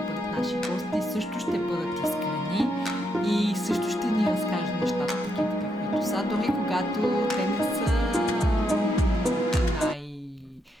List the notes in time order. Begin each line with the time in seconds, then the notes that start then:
Already playing: F#3 G#3 B3 D#4 G#4, riser
0.37 B3
0.64 clap
0.92 D#4
1.20 F#3 A#3 C#4 F4 A#4
1.48 F4
2.03 D#4
2.60 C#4
2.86 clap
3.15 F4
3.43 G#3 B3 D#4 G#4
3.71 F4
4.26 D#4
4.82 B3
5.09 clap
5.38 D#4
5.63 F3 C#4 G#4
5.93 D#4
6.49 C#4
7.03 B3
7.31 clap
7.59 D#4
7.85 F#3 G#3 B3 D#4, kick, shaker
8.14 F4, shaker
8.28 mid tom, shaker
8.41 kick, shaker
8.69 D#4, shaker
8.98 kick, mid tom, shaker
9.25 B3, shaker
9.54 kick, clap, shaker
9.67 mid tom
9.81 D#4, shaker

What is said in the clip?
бъдат наши гости, също ще бъдат искрени и също ще ни разкажат нещата такива каквито са, дори когато те не са най